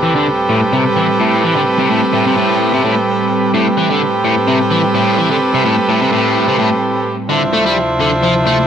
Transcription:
Already playing: A2 G3 C4 G4 A4 B4
0.03 E3
0.15 D3
0.50 A2
0.73 C3
0.96 E3
1.20 A2
1.43 E3
1.56 D3
1.79 C3
1.90 A2
2.13 A2
2.26 C3
2.37 A2
2.73 C3
2.84 A2
3.54 A2 C4 G4 A4 B4
3.78 E3
3.91 D3
4.25 A2
4.48 C3
4.71 E3
4.95 A2
5.18 E3
5.31 D3
5.54 C3
5.65 A2
5.89 A2
6.01 C3
6.12 A2
6.48 C3
6.59 A2
7.29 D2 C3 D3 F3 D4 E4 F4 C5 E5
7.53 A3
7.66 G3
8.00 D3
8.23 F3
8.46 A3

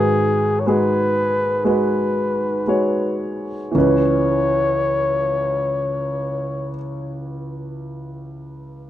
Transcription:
Already playing: G#2 D#3 G#3 F#4 G#4 B4
0.60 C#5
0.66 G#3 F#4 G#4 B4
1.65 G#3 F#4 B4
2.67 G#3 F#4 C#5
3.72 C#2 E3 C#4
3.76 B4 C#5

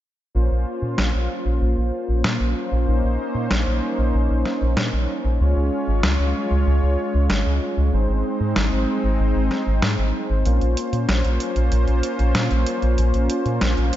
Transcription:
0.35 A#1 A#3 C#4 F4 C5
0.51 A#1
0.82 A#2
0.98 A#1, snare
1.14 A#1
1.45 A#1
1.61 A#1
1.77 A#1
2.08 A#1
2.24 A#2, snare
2.40 A#1
2.72 A#1
2.87 A#1 D#4
3.03 A#1
3.35 A#2
3.50 A#1, snare
3.66 A#1
3.98 A#1
4.14 A#1
4.30 A#1
4.46 snare
4.61 A#1
4.77 A#2, snare
4.93 A#1
5.24 A#1
5.40 C#2 G#3 F4 C#5
5.56 C#2
5.87 G#1
6.03 C#2, snare
6.19 C#2
6.51 C#2
6.67 C#2
6.82 C#2
7.14 C#2
7.30 G#1, snare
7.46 C#2
7.77 C#2
7.93 G#1 C4 D#4 C5
8.09 G#1
8.40 G#2
8.56 G#1, snare
8.72 G#1
9.04 G#1
9.19 G#1
9.35 G#1
9.51 snare
9.67 G#1
9.82 G#2, snare
9.98 G#1
10.30 G#1
10.45 A#1 A#3 C#4 F4, closed hi-hat
10.61 A#1, closed hi-hat
10.77 closed hi-hat
10.93 A#2, closed hi-hat
11.08 A#1, snare, closed hi-hat
11.24 A#1, closed hi-hat
11.40 closed hi-hat
11.56 A#1, closed hi-hat
11.72 A#1, closed hi-hat
11.87 A#1, closed hi-hat
12.03 closed hi-hat
12.19 A#1, closed hi-hat
12.35 A#2, snare, closed hi-hat
12.51 A#1, closed hi-hat
12.67 closed hi-hat
12.82 A#1, closed hi-hat
12.98 A#1, closed hi-hat
13.14 A#1, closed hi-hat
13.30 closed hi-hat
13.46 A#2, closed hi-hat
13.61 A#1, snare, closed hi-hat
13.77 A#1, closed hi-hat
13.93 closed hi-hat

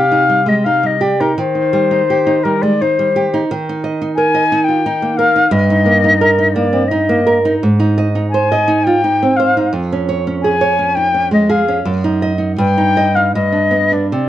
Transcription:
Already playing: C3 G4 F5
0.11 D#4
0.29 G3
0.46 G#3 D#5
0.64 D#4 F5
0.83 G3 D#5
1.01 G4 D5
1.20 D#4 A#4
1.38 D#3 C5
1.55 D#4
1.73 G3
1.91 D#4
2.10 G4
2.27 D#4
2.43 G3 A#4
2.62 G#3 D5
2.81 D#4 C5
2.99 G3
3.16 G4
3.34 D#4
3.51 D#3
3.69 D#4
3.84 D#5
4.02 D#4
4.15 A#4 G#5
4.34 D#5
4.52 D#4
4.64 G5
4.68 F4
4.86 D#4
5.02 A#3
5.17 A#4 F5
5.36 D#4
5.51 G2 D#5
5.70 D#4
5.86 A#3
6.04 D#4
6.21 A#4
6.38 D#4
6.54 A#3 D5
6.73 C4
6.87 D#4 D#5
7.09 A#3
7.27 A#4
7.45 D#4
7.63 G#2
7.80 D#4
7.98 D#5
8.15 D#4
8.30 G#5
8.34 C5
8.52 D#5
8.68 D#4
8.84 F4 G5
9.04 D#4
9.23 C4
9.36 C5 F5
9.57 D#4
9.73 F2
9.92 C#4
10.09 C#5
10.27 C#4
10.42 G#4 G#5
10.61 C#5
10.79 C#4
10.95 D#4 G5
11.14 C#4
11.31 G#3 D#5
11.50 G#4 F5
11.68 C#4
11.85 F#2
12.04 D#4
12.22 D#5
12.38 D#4
12.58 G2 G5
12.78 D#4
12.97 D#5
13.15 D#4 F5
13.34 G2 D#5
13.52 D4
13.71 B3
13.92 D4 D5
14.11 C3 D5

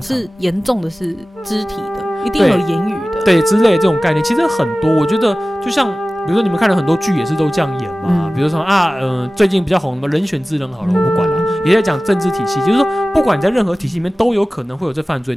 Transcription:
Already playing: G3
1.36 A4
1.44 G4
2.90 G#4
3.08 A4
4.00 A#4
4.66 A#4
4.79 A4
5.30 G4
10.94 A4
12.02 A4
12.13 G4
14.06 G3

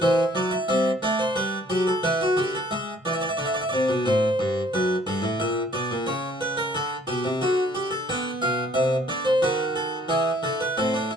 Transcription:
0.02 E3 E4 C5
0.35 F#3 D5
0.51 E5
0.68 G3 C4 E5
1.02 A3 D4 D5
1.19 C5
1.36 G3 B4
1.70 F#3 G4
1.87 A4
2.03 E3 E4 B4
2.21 F#4
2.37 D3 G4
2.55 A4
2.71 G#3 E5
3.05 E3 D5
3.13 E5
3.21 D5
3.29 E5
3.37 D3 D5
3.46 E5
3.54 D5
3.61 E5
3.69 C3 D5
3.89 B2
4.06 A2 C5
4.39 G2
4.73 F#2 B4
5.07 G2 A4
5.22 A2
5.40 A#2 E5
5.73 B2 D5
5.91 A#2
6.06 C#3 C#5
6.41 B4
6.57 A#4
6.75 D3 A4
7.07 B2 G4
7.24 C3
7.41 D3 F#4
7.75 G4
7.91 A4
8.09 D3 B3 G5
8.42 B2 F5
8.74 C3 E5
9.08 D3 D5
9.25 C5
9.42 D#3 F#4 B4
9.76 A4
10.08 E3 E4 G#4
10.43 D3 A4
10.60 B4
10.77 A2 C4 A4
10.94 D4
11.11 E4

